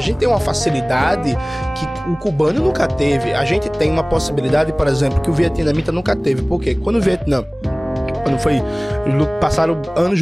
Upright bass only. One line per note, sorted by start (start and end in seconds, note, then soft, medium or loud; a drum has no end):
0.05 0.65 F1 loud
0.68 1.28 G1 medium
1.32 1.92 A#1 loud
1.95 2.55 G1 medium
2.58 3.18 F1 loud
3.21 3.51 G#1 medium
3.53 3.83 G1 medium
3.85 4.34 F#1 medium
4.36 muted upright bass stroke soft
4.47 5.08 G#1 medium
5.11 5.71 G1 loud
5.74 6.04 A1 medium
6.06 6.36 A#1 medium
6.38 6.98 C2 loud
7.01 7.61 G1 medium
7.64 8.24 F1 loud
8.27 8.57 G1 medium
8.58 8.88 G#1 medium
8.91 9.50 A#1 loud
9.53 10.11 G1 medium